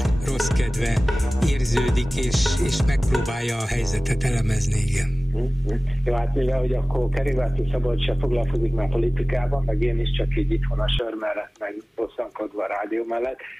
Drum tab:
HH |x-oxx-oxx-oxx-ox|x-oxx-oxx-oxx-ox|----------------|----------------|
SD |---r-----r-----r|-----r-----r----|----------------|----------------|
BD |o---o---o---o---|o---o---o-o-----|----------------|----------------|

HH |----------------|----------------|
SD |----------------|----------------|
BD |----------------|----------------|